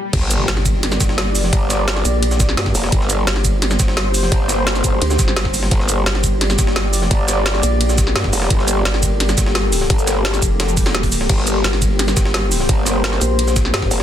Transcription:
Already playing: G5, swell
0.13 G1 A#3 G4 D5, kick, closed hi-hat, crash, ride, impact
0.22 snare
0.31 closed hi-hat, ride, shaker
0.48 G1, snare, closed hi-hat, ride
0.57 snare
0.66 kick, closed hi-hat, ride, shaker
0.83 snare, closed hi-hat, ride
0.92 snare, shaker
1.00 G1, kick, snare, closed hi-hat, ride, shaker
1.09 snare
1.18 snare, closed hi-hat, ride
1.35 open hi-hat, shaker
1.44 snare
1.53 G1, kick, closed hi-hat, ride
1.70 snare, closed hi-hat, ride, shaker
1.88 snare, closed hi-hat, ride
1.96 snare
2.05 A#1, closed hi-hat, ride, shaker
2.23 closed hi-hat, ride
2.31 snare, shaker
2.40 kick, snare, closed hi-hat, ride, shaker
2.49 snare
2.57 G2, snare, closed hi-hat, ride
2.66 kick, snare
2.75 F1, open hi-hat, ride, shaker
2.84 snare
2.92 G1 C5, kick, closed hi-hat, ride
3.01 snare
3.10 closed hi-hat, ride, shaker
3.27 G1, snare, closed hi-hat, ride
3.36 snare
3.45 kick, closed hi-hat, ride, shaker
3.62 snare, closed hi-hat, ride
3.71 snare, shaker
3.79 G1, kick, snare, closed hi-hat, ride, shaker
3.88 snare
3.97 snare, closed hi-hat, ride
4.14 open hi-hat, shaker
4.23 snare
4.32 G1, kick, closed hi-hat, ride
4.49 snare, closed hi-hat, ride, shaker
4.67 snare, closed hi-hat, ride
4.75 snare, shaker
4.84 G1, kick, closed hi-hat, ride, shaker
5.02 D2, closed hi-hat, ride
5.10 snare, shaker
5.19 G1, kick, snare, closed hi-hat, ride, shaker
5.28 snare
5.36 snare, closed hi-hat, ride
5.45 kick, snare
5.54 open hi-hat, ride, shaker
5.63 snare
5.71 G1 D5, kick, closed hi-hat, ride
5.80 snare
5.89 closed hi-hat, ride, shaker
6.06 G1, snare, closed hi-hat, ride
6.15 snare
6.24 kick, closed hi-hat, ride, shaker
6.41 snare, closed hi-hat, ride
6.50 snare, shaker
6.59 G1, kick, snare, closed hi-hat, ride, shaker
6.67 snare
6.76 snare, closed hi-hat, ride
6.93 open hi-hat, shaker
7.02 snare
7.11 G1, kick, closed hi-hat, ride
7.28 snare, closed hi-hat, ride, shaker
7.46 snare, closed hi-hat, ride
7.54 snare
7.63 A#1, closed hi-hat, ride, shaker
7.81 closed hi-hat, ride
7.89 snare, shaker
7.98 kick, snare, closed hi-hat, ride, shaker
8.07 snare
8.16 G2, snare, closed hi-hat, ride
8.24 kick, snare
8.33 F1, open hi-hat, ride, shaker
8.42 snare
8.50 G1 A4, kick, closed hi-hat, ride
8.59 snare
8.68 closed hi-hat, ride, shaker
8.85 G1, snare, closed hi-hat, ride
8.94 snare
9.03 kick, closed hi-hat, ride, shaker
9.20 snare, closed hi-hat, ride
9.29 snare, shaker
9.38 G1, kick, snare, closed hi-hat, ride, shaker
9.46 snare
9.55 snare, closed hi-hat, ride
9.73 open hi-hat, shaker
9.81 snare
9.90 G1, kick, closed hi-hat, ride
9.99 shaker
10.07 snare, closed hi-hat, ride, shaker
10.25 snare, closed hi-hat, ride
10.34 snare, shaker
10.42 F1, kick, closed hi-hat, ride, shaker
10.60 snare, closed hi-hat, ride, swell
10.69 shaker
10.77 kick, closed hi-hat, open hi-hat, shaker
10.86 snare, ride
10.95 snare, closed hi-hat
11.03 kick, snare, open hi-hat, shaker
11.12 open hi-hat, ride, shaker
11.21 snare
11.29 G1 C5, kick, closed hi-hat, crash, ride
11.38 snare
11.47 closed hi-hat, ride, shaker
11.64 G1, snare, closed hi-hat, ride
11.73 snare
11.82 kick, closed hi-hat, ride, shaker
11.99 snare, closed hi-hat, ride
12.08 snare, shaker
12.17 G1, kick, snare, closed hi-hat, ride, shaker
12.25 snare
12.34 snare, closed hi-hat, ride
12.52 open hi-hat, shaker
12.60 snare
12.69 G1, kick, closed hi-hat, ride
12.87 snare, closed hi-hat, ride, shaker
13.04 snare, closed hi-hat, ride
13.13 snare
13.21 A#1, closed hi-hat, ride, shaker
13.39 closed hi-hat, ride
13.48 snare, shaker
13.56 kick, snare, closed hi-hat, ride, shaker
13.65 snare
13.74 G2, snare, closed hi-hat, ride
13.82 kick, snare
13.91 F1, open hi-hat, ride, shaker

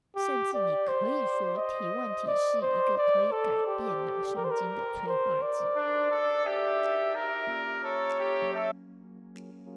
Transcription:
0.16 G4
0.54 D5
0.88 C5
1.57 D#5
2.27 D5
2.62 C5
2.97 D5
3.31 A4
3.67 G4
4.37 A#4
4.44 C5
4.51 A#4
5.08 C5
5.42 D5
5.76 D4
6.11 A4
6.46 G4 E5
7.15 A#4
7.84 A4 C#5
8.19 G4
8.54 A4 E5

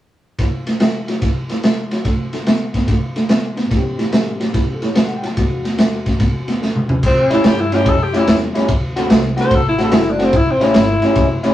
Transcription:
0.39 A2 E3, kick, snare, ride
0.67 A2 E3, snare, ride
0.80 A2 F#3, snare, ride
1.08 A2 F#3, snare, ride
1.21 A2 E3, kick, snare, ride
1.49 A2 E3, snare, ride
1.63 A2 F#3, snare, ride
1.91 A2 F#3, snare, ride
2.05 D3 A3, kick, snare, ride
2.33 D3 A3, snare, ride
2.46 D3 B3, snare, ride
2.74 D3 B3, kick, snare, ride
2.88 D3 A3, kick, snare, ride
3.16 D3 A3, snare, ride
3.29 D3 B3, snare, ride
3.57 D3 B3, snare, ride
3.65 A2 E3
3.71 A2 E3 B3 C#4, kick, snare, ride
3.76 G4
3.98 A2 E3, snare, ride
4.12 A2 F#3, snare, ride
4.40 A2 F#3, snare, ride
4.54 A2 E3, kick, snare, ride
4.75 A4
4.82 A2 E3 C#5, snare, ride
4.95 A2 F#3 E5, snare, ride
5.06 F#5
5.16 G5
5.22 A2 F#3, snare, ride
5.27 A5
5.36 E2 B2 E3 G#3 D4 F#4, kick, snare, ride
5.64 E2 B2, snare, ride
5.78 E2 C#3, snare, ride
6.06 E2 C#3, kick, snare, ride
6.20 E2 B2, kick, snare, ride
6.48 E2 B2, snare, ride
6.62 E2 C#3, snare
6.76 mid tom
6.89 E2 C#3, floor tom
7.03 A2 C4, kick, crash
7.30 A2 G3 C#4 E4, snare, ride
7.44 G2 G4, snare, ride
7.60 E4
7.72 A2 G3 C#4 E4 G4, snare, ride
7.86 F#2 A4, kick, ride
8.03 G4
8.13 A2 G3 C#4 E4, snare, ride
8.17 E4
8.27 E2 G3 B3 C#4 E4, snare, ride
8.54 A2 G3 C#4 E4, snare, ride
8.68 D2, kick, ride
8.96 D3 A3 C4 F#4, snare, ride
9.10 C2, snare, ride
9.37 D3 A3 C4 F#4 C5, snare, ride
9.51 A1, kick, ride
9.55 A4
9.68 E4
9.78 D3 A3 C4 F#4, snare, ride
9.83 A4
9.91 F#1 F#3 A3 C4 E4, snare, ride
9.96 E4
10.11 D4
10.19 D3 A3 C4 F#4, snare, ride
10.24 C4
10.33 A1 E4, kick, ride
10.51 C4
10.61 A2 G3 C#4 E4, snare, ride
10.65 E4
10.74 G1, snare, ride
11.02 A2 G3 C#4 E4, snare, ride
11.15 F#1, kick, snare, ride
11.43 A2 G3 C#4 E4, snare, ride

